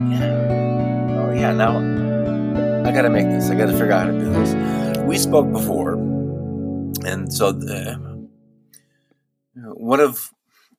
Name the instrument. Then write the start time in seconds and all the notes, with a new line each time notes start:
steel-string acoustic guitar
Already playing: B2 A3 F#4
0.20 D4
0.50 F#4
0.79 F#3
1.08 D4
1.38 A3
1.67 D4
1.97 B2
2.26 A3
2.55 D4
2.85 F#4
3.14 F#3
3.43 D4
3.73 A3
4.03 D4
4.27 F#2 C#3
4.34 E3 A3
4.40 C#4 F#4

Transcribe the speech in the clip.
Yeah. Well, yeah. Now I got to make this. I got to figure out how to do this. We spoke before, and so uh, one of